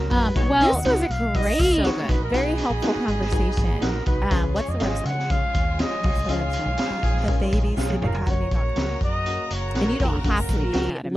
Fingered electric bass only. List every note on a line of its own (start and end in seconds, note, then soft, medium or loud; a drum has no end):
0.11 0.29 F#2 loud
0.36 0.63 B1 medium
0.72 0.82 D#2 medium
0.85 1.03 C#2 medium
1.09 1.46 B1 medium
1.60 1.87 C#2 medium
2.09 2.18 B1 medium
2.20 2.30 A#1 loud
2.33 2.60 B1 loud
2.70 2.79 A#1 medium
2.96 muted fingered electric bass stroke soft
3.08 3.44 G#1 medium
3.57 3.75 G#1 medium
3.82 4.00 A#1 medium
4.07 4.25 C2 medium
4.31 4.58 C#2 loud
4.68 4.77 F2 medium
4.81 4.99 G#1 medium
5.05 5.41 C#3 medium
5.55 5.82 D#2 medium
6.04 6.13 C#2 medium
6.16 6.25 C2 medium
6.28 6.56 C#2 medium
6.66 6.75 B1 loud
6.90 muted fingered electric bass stroke soft
7.03 7.39 A#1 medium
7.53 7.71 A#1 medium
7.77 7.95 B1 medium
8.02 8.20 F1 loud
8.27 8.45 F#1 loud
8.51 8.70 A#1 medium
8.77 8.95 C#2 medium
9.01 9.37 F#2 medium
9.51 9.75 F#1 medium
9.75 9.93 A#1 medium
10.00 10.18 F1 loud
10.24 10.43 F#1 medium
10.49 10.67 A#1 medium
10.74 10.90 C#2 medium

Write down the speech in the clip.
Um, Yeah. well, this was a great, so good. very helpful conversation. Um, what's the website? what's the website? uh, thebabysleepacademy.com. And you don't have to be Academy.